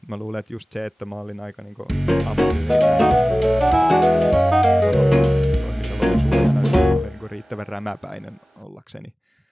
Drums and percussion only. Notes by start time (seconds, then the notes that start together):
1.90 kick, ride
2.20 hi-hat pedal, ride
2.39 ride
2.50 kick, ride
2.69 snare
2.80 hi-hat pedal, ride
3.00 ride
3.11 kick, ride
3.41 hi-hat pedal, ride
3.61 ride
3.71 kick, ride
4.02 hi-hat pedal, ride
4.21 ride
4.32 kick, ride
4.63 hi-hat pedal, ride
4.82 ride
4.93 kick, ride
5.23 hi-hat pedal, ride
5.43 ride
5.53 kick, ride
5.83 hi-hat pedal, ride
6.14 high tom
6.44 hi-hat pedal, high tom
6.64 snare
6.75 kick